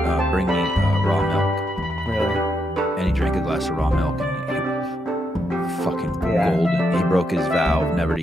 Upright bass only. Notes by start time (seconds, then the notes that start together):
Already playing: D2
0.76 G2
1.20 G2
1.78 E2
3.06 C2
3.78 C2
3.92 C3
5.35 F2
6.08 F2
6.22 F3
7.66 D2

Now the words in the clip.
uh, "Bring me uh, raw milk." Really. And he drank a glass of raw milk, and he, he was fucking Yeah. golden. He broke his vow of never to